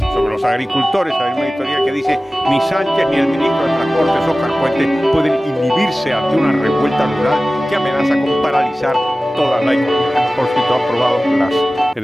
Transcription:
0.02 F#4
0.14 G4
0.43 F#5
0.70 F#4
0.83 G5
1.09 F#4 E5
1.36 D4 D5
1.65 F#4
1.77 G4
2.05 F#5
2.32 F#4
2.44 E2 D4 E4 G4 G5
2.72 D5
2.86 E4
3.00 C#5
3.13 C#4
3.40 E4 G4
3.67 G4 E5
3.94 B4
4.08 E4 G5
4.35 D5
4.49 E4
4.62 C#5
4.76 C#4
5.02 E4 G4
5.29 G4 E5
5.56 B4
5.69 D2 D4 F#4 A5
5.97 D5
6.10 F#4
6.24 C#5
6.38 C#4
6.64 F#4 A4
6.91 A4 F#5
7.18 B4
7.32 F#4 A5
7.58 D5
7.72 F#4
7.85 C#5
7.99 C#4
8.26 F#4 A4
8.53 A4 F#5
8.80 B4
8.94 B2 D4 F#4 A4 A5
9.21 D5
9.35 F#4
9.48 C#5
9.62 C#4
9.88 F#4 A4
10.15 A4 F#5
10.42 B4
10.56 F#4 A5
10.83 D5
10.96 F#4
11.10 C#5
11.24 C#4
11.51 F#4 A4
11.77 A4 F#5

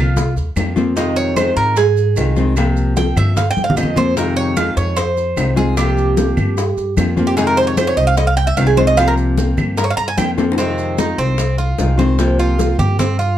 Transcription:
Already playing: C2 F3 A#3 C4 F4
0.16 muted nylon-string guitar stroke, high bongo, high conga, low conga, maracas
0.36 D#2, high bongo, high conga, maracas
0.56 F2 F3 A#3 C4 F4, high bongo, low bongo, high conga, claves, maracas
0.76 F3 A#3 C4 F4, high bongo, high conga, maracas
0.96 C3 D#3 G#3 C4 F4 D#5, high bongo, high conga, maracas
1.16 C#5, high conga, maracas
1.36 D#3 G#3 C4 F4 C5, high bongo, high conga, claves, maracas
1.56 G#2 A#4, high bongo, high conga, maracas
1.76 G#4, muted nylon-string guitar stroke, high bongo, high conga, maracas
1.97 high bongo, high conga, maracas
2.16 C2 D#3 G#3 C4 F4, high bongo, low bongo, high conga, claves, maracas
2.36 D#3 G#3 C4 F4, high bongo, high conga, maracas
2.56 C3 F3 A#3 C4 F4, high bongo, high conga, claves, maracas
2.77 high conga, maracas
2.96 F3 A#3 C4 F4 G5, high bongo, high conga, maracas
3.16 G2 E5, high bongo, low conga, claves, maracas
3.36 F5, muted nylon-string guitar stroke, high bongo, high conga, low conga, maracas
3.51 G5
3.57 G2, high bongo, high conga, maracas
3.64 F5
3.70 low conga
3.76 F2 F3 A#3 C4 F4 D#5, high bongo, low bongo, claves, maracas
3.83 low conga
3.96 F3 A#3 C4 F4 C5, high bongo, low conga, maracas
4.16 C3 D#3 G#3 C4 F4 A#4, high bongo, maracas
4.37 C#5, high conga, maracas
4.56 D#3 G#3 C4 F4 F5, high bongo, high conga, claves, maracas
4.77 F2 C#5, high bongo, high conga, maracas
4.97 C5, muted nylon-string guitar stroke, high bongo, high conga, maracas
5.17 high bongo, high conga, maracas
5.36 C2 D#3 G#3 C4 F4, high bongo, low bongo, high conga, claves, maracas
5.56 D#3 G#3 C4 F4 G#4, high bongo, high conga, maracas
5.77 C3 F3 A#3 C4 F4 G4, high bongo, high conga, claves, maracas
5.97 high conga, maracas
6.17 F3 A#3 C4 F4, high bongo, high conga, maracas
6.37 G2, high bongo, low conga, claves, maracas
6.58 muted nylon-string guitar stroke, high bongo, high conga, maracas
6.77 G2, high bongo, high conga, maracas
6.97 F2 F3 A#3 C4 F4, high bongo, low bongo, high conga, claves, maracas
7.17 F3 A#3 C4 F4, high bongo, high conga, maracas
7.27 G4
7.36 C3 D#3 G#3 C4 F4 G#4, high bongo, high conga, maracas
7.47 A#4
7.57 C5, high conga, maracas
7.67 C#5
7.77 D#3 G#3 C4 F4 C5, high bongo, high conga, claves, maracas
7.87 C#5
7.97 C2 D#5, high bongo, high conga, maracas
8.07 F5
8.17 D#5, muted nylon-string guitar stroke, high bongo, high conga, maracas
8.27 F5
8.37 G5, high bongo, high conga, maracas
8.47 E5
8.57 C2 D#3 G#3 C4 F4 F5, high bongo, low bongo, high conga, claves, maracas
8.67 G#4
8.77 D#3 G#3 C4 F4 C5, high conga, maracas
8.87 D#5
8.97 C3 F3 A#3 C4 F4 F5, high bongo, high conga, claves, maracas
9.08 A#4
9.17 high conga, maracas
9.38 F3 A#3 C4 F4, high bongo, high conga, maracas
9.57 G2, high bongo, low conga, claves, maracas
9.77 A#4, muted nylon-string guitar stroke, high bongo, high conga, maracas
9.84 C#5
9.90 F5
9.97 G2 A#5, high bongo, high conga, maracas
10.08 G#5
10.17 F2 F3 A#3 C4 F4 G5, high bongo, low bongo, high conga, claves, maracas
10.38 F3 A#3 C4 F4, high bongo, high conga, maracas
10.52 low bongo
10.58 C3 D#3 G#3 C4 F4, high bongo, high conga, maracas
10.78 high conga, maracas
10.98 D#3 G#3 C4 D#4 F4, high bongo, high conga, maracas
11.18 C2 C4, high bongo, high conga, maracas
11.38 muted nylon-string guitar stroke, high bongo, high conga, maracas
11.58 F4, high bongo, high conga, maracas
11.78 C2 D#3 G#3 C4 F4, high bongo, low bongo, high conga, maracas
11.98 D#3 G#3 C4 F4 C5, high bongo, high conga, maracas
12.18 C3 F3 A#3 C4 F4, high bongo, high conga, maracas
12.39 F4, high conga, maracas
12.58 F3 A#3 C4 F4, high bongo, high conga, maracas
12.79 G2 G4, high bongo, low conga, maracas
12.98 C4, muted nylon-string guitar stroke, high bongo, high conga, low conga, maracas
13.19 F4, high bongo, high conga, maracas

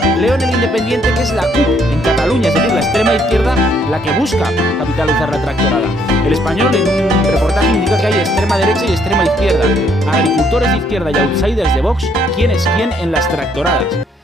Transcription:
Already playing: G2
0.02 E2 E3 G3 C4 E4 C5 G5
0.15 C4 E4 G#5
0.28 F2 A5
0.40 G5
0.51 F3 A3 C4 F4 C5 F5 A5
0.65 C4 F4 E5
0.78 E2 A2 F5
0.90 A4
1.03 D2 A#2 A3 F4 C5 A5
1.16 F5
1.28 C2 C3 E5
1.42 D5
1.53 C2 E3 G3 C4 E4 C5 G5
1.66 C4 E4 A#4
1.79 A#1 A#2 C5
1.92 E4
2.04 A1 A2 C4 E4 G4 C5 G5
2.17 C5
2.30 G1 G2 B4
2.43 D5
2.55 D3 G3 B3 G4 D5 E5 G5
2.69 F#5
2.81 D2 A2 G5
2.94 E5
3.06 B2 B3 G4 D5 G5
3.19 F5
3.31 C2 C3 G4
3.44 E4
3.56 E3 G3 C4 E4 A4 C5 G5
3.70 C4 E4 G4
3.82 G1 A2 E4
4.07 G2 C4 E4 C5 G5
4.32 F2 A4
4.45 F4
4.57 F3 A3 C4 F4 G4 C5 A5
4.69 C4 F4 A4
4.83 C2 A2 A4
4.96 A#4
5.07 A#2 A3 F4 A4 C5 A5
5.33 C2 C3 G4
5.46 E4
5.57 E3 G3 C4 E4 C5 G5
5.70 C4 E4 A#4
5.83 A#1 G2 C5
5.96 A4
6.08 A1 E3 G3 C4 E4 G4 C5 G5
6.34 G1 G2 B4
6.47 G4
6.59 G1 D3 G3 B3 G4 D5 G5
6.72 B3 G4 C#5
6.85 A1 D3 D5
6.98 G4
7.10 B1 D3 G3 B3 G4 B4 D5 G5
7.24 D5
7.35 C2 C3 E5
7.49 G5
7.60 E3 G3 C4 E4 C5 G5 A5
7.74 C4 E4 F#5
7.86 G2 G5
7.99 C5
8.11 E3 G3 C4 E4 C5 E5 G5
8.25 G5
8.37 F2 A5
8.49 A#5
8.62 F3 A3 C4 F4 C5 G5 A5
8.75 C4 F4 E5
8.87 E2 A2 F5
9.12 D2 A#2 A3 F4 C5 A5
9.25 D5
9.37 C2 C3 C5
9.49 A#4
9.62 E3 G3 C4 E4 A4 C5 G5
9.76 F#4
9.88 G2 G4
10.01 C5
10.13 E3 G3 C4 E4 C5 E5 G5
10.25 C4 E4 G5
10.38 C2 C3 F5
10.63 F3 G3 C4 F4 C5 G5
10.77 C4 F4
10.89 G1 G2
11.14 F3 G3 C4 F4 C5 G5
11.39 C2
11.64 C2 C4 E4 C5 G5
11.89 D2
12.03 A4
12.14 E2 C4 E4 A#4 C5 G5
12.27 B4
12.40 F2 C5
12.54 C#5
12.65 A3 F4 C5 D5 A5
12.79 E5
12.90 E2 F5
13.05 A4
13.15 D2 A3 F4 C5 A5
13.30 F5
13.41 C2 E5
13.54 D5
13.66 C4 E4 C5 G5
13.80 A#4
13.91 A#1 C5

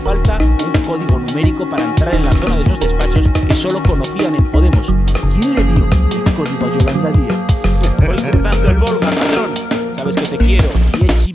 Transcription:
Already playing: D#3 C#4 F#4
0.05 D#1 A#4
0.25 kick, closed hi-hat
0.40 A#1 D#4, cross-stick
0.59 D#4, closed hi-hat
0.74 D#4, kick, cross-stick, snare, high tom
0.84 closed hi-hat
1.09 kick, high tom
1.28 closed hi-hat
1.43 D#4, kick
1.78 D#4, cross-stick
1.97 kick, closed hi-hat
2.12 D#1 D#4, cross-stick
2.19 cross-stick
2.24 cross-stick
2.32 kick, cross-stick, closed hi-hat
2.35 cross-stick
2.42 cross-stick
2.47 D#1 A#3, cross-stick
2.66 kick, high tom
2.81 D#1 A#4, closed hi-hat
3.01 cross-stick, closed hi-hat
3.16 A#1 D#4, kick
3.25 kick
3.35 D#4, kick, cross-stick, closed hi-hat
3.43 kick
3.50 D#4, kick, snare
3.70 closed hi-hat
3.85 F#1, kick, cross-stick
4.04 closed hi-hat
4.19 D#4, cross-stick
4.39 kick
4.54 C#2 D#4
4.73 kick, cross-stick
4.88 F#1 F3 F#3 A#3 G#4
5.08 closed hi-hat
5.15 cross-stick
5.23 F#1 C#3
5.42 closed hi-hat
5.57 F#1 C#4, cross-stick
5.77 kick
5.92 C#2 F#3, kick, cross-stick, closed hi-hat
6.11 F#3, closed hi-hat
6.26 F#3, kick, snare, high tom
6.46 cross-stick, closed hi-hat
6.61 high tom
6.80 kick, closed hi-hat
6.88 cross-stick
6.95 F#3
7.14 kick
7.30 F#3, cross-stick
7.49 kick, closed hi-hat
7.64 F#1 F#3 A#4, cross-stick
7.83 closed hi-hat
7.99 F#1 C#3, kick
8.18 cross-stick, closed hi-hat, high tom
8.33 F#1 C#4, kick
8.52 cross-stick, closed hi-hat
8.67 C#2 F#3, kick
8.87 F#3, closed hi-hat
9.02 F#3, cross-stick, snare
9.07 snare
9.12 snare
9.17 snare
9.21 snare, closed hi-hat
9.25 snare
9.29 snare
9.33 F#4, cross-stick, snare
9.56 closed hi-hat
9.71 A#3, snare
9.98 closed hi-hat
10.05 F#3
10.17 snare
10.25 closed hi-hat
10.40 A#1 A#3, crash
10.59 kick, cross-stick, snare, closed hi-hat
10.63 snare
10.70 snare
10.74 A#1 F3, snare
10.81 snare
10.86 snare
10.94 cross-stick, high tom
11.01 kick
11.09 A#1 F4, snare

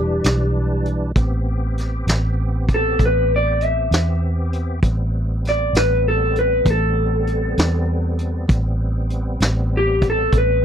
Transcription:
Already playing: E1 E3 G3 D4 G4
0.24 B1, snare, closed hi-hat
0.85 closed hi-hat
1.16 A1 B3 C4 G4, kick, closed hi-hat
1.77 snare, closed hi-hat
2.07 A1, snare, closed hi-hat
2.69 kick, closed hi-hat
2.74 A4
2.99 A1, kick, closed hi-hat
3.05 B4
3.36 D5
3.61 E5, closed hi-hat
3.91 E2, snare, closed hi-hat
4.53 closed hi-hat
4.83 A1 G3 B3 C4, kick, closed hi-hat
5.45 D5, snare, closed hi-hat
5.73 A1 B4, snare, closed hi-hat
6.08 A4
6.36 B4, closed hi-hat
6.65 A1, kick, closed hi-hat
6.70 A4
7.27 closed hi-hat
7.58 E2, snare, closed hi-hat
8.19 closed hi-hat
8.47 A1 G3 B3 C4, kick, closed hi-hat
9.10 closed hi-hat
9.40 A1, snare, closed hi-hat
9.77 G4
10.02 kick, closed hi-hat
10.10 A4
10.32 A1, kick, closed hi-hat
10.38 B4

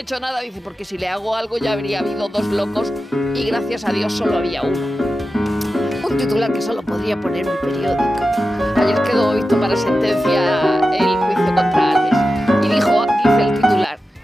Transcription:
1.61 C#3
2.00 G#3 C#4 F4
2.37 G#2
2.75 G#3 C#4 F4
3.12 C#3
3.50 G#3 C#4 F4
3.87 G#2
4.24 G#3 C#4 F4
4.63 C#3
4.99 G#3 C#4 F4
5.34 G#2
5.73 G#3 C#4 F4
6.10 C#3
6.48 G#3 C#4 F4
6.87 G#2
7.24 G#3 C#4 F4
7.46 C#5
7.63 C#3
7.83 F5
7.99 G#3 C#4 F4 G#5
8.21 F5
8.37 G#2
8.59 C#5
8.75 G1 G2 D#5
8.95 C#5
9.12 G#2 C4 C5
9.49 A#2 C#4 G#4
9.71 A#4
9.86 C3 D#4 C5
10.09 D#5
10.24 C#3 F4 C5
10.46 D#5
10.61 D#3 F#4
10.82 F#5
10.99 F#3 A#4 A#5
11.21 G#5
11.36 F3 G#4
11.57 F#5
11.74 D#3 F#4 G#5
11.95 F#5
12.11 C#2 C#3 F5
12.48 G#1 G#2 C#5
12.70 D#5
12.86 G#3 C#4 F4 F5
13.08 G#5
13.24 C#2 C#3 F5
13.63 G#2 F#5

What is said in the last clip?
hecho nada, dice, porque si le hago algo ya habría habido dos locos y gracias a Dios solo había uno. Un titular que solo podría poner mi periódico. Ayer quedó visto para sentencia el juicio contra Alves. Y dijo, dice el titular,